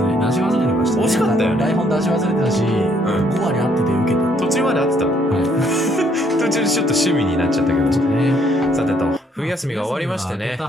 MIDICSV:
0, 0, Header, 1, 3, 480
1, 0, Start_track
1, 0, Tempo, 500000
1, 8803, End_track
2, 0, Start_track
2, 0, Title_t, "Ambient pad"
2, 0, Program_c, 0, 92
2, 0, Note_on_c, 0, 43, 61
2, 0, Note_on_c, 0, 52, 73
2, 0, Note_on_c, 0, 59, 80
2, 0, Note_on_c, 0, 64, 78
2, 0, Note_on_c, 0, 66, 80
2, 0, Note_on_c, 0, 69, 75
2, 4403, Note_off_c, 0, 43, 0
2, 8803, Note_off_c, 0, 52, 0
2, 8803, Note_off_c, 0, 59, 0
2, 8803, Note_off_c, 0, 64, 0
2, 8803, Note_off_c, 0, 66, 0
2, 8803, Note_off_c, 0, 69, 0
2, 8803, End_track
3, 0, Start_track
3, 0, Title_t, "Soft synth lead"
3, 0, Program_c, 1, 80
3, 0, Note_on_c, 1, 59, 98
3, 864, Note_on_c, 1, 57, 89
3, 879, Note_off_c, 1, 59, 0
3, 1737, Note_off_c, 1, 57, 0
3, 1742, Note_on_c, 1, 55, 90
3, 3488, Note_on_c, 1, 59, 90
3, 3503, Note_off_c, 1, 55, 0
3, 4160, Note_on_c, 1, 61, 90
3, 4174, Note_off_c, 1, 59, 0
3, 5289, Note_on_c, 1, 64, 107
3, 5303, Note_off_c, 1, 61, 0
3, 6164, Note_on_c, 1, 62, 104
3, 6179, Note_off_c, 1, 64, 0
3, 7044, Note_off_c, 1, 62, 0
3, 7050, Note_on_c, 1, 61, 95
3, 8777, Note_off_c, 1, 61, 0
3, 8803, End_track
0, 0, End_of_file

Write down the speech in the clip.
はい、出し忘れてましたね。惜しかったよねだ台本出し忘れてたし、うん5割合ってて受けた。途中まで合ってた？わはい。途中でちょっと趣味になっちゃったけど。そうね。さてと、冬休みが終わりましてね冬休みが明けた。